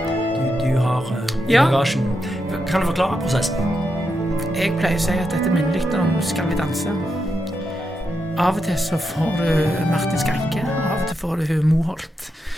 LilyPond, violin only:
\new Staff \with { instrumentName = "Violin" } { \time 2/4 \key a \major \tempo 4 = 119 e''4 r4 | cis''2 | a'2 | b'4 d''4 |
cis''2 | \key d \major cis''4 cis''4 | d''4 d''4 | e''4 d''4 |
cis''4 e''8 d''8 | d''4 g''4 | fis''8 e''8 cis''4 | }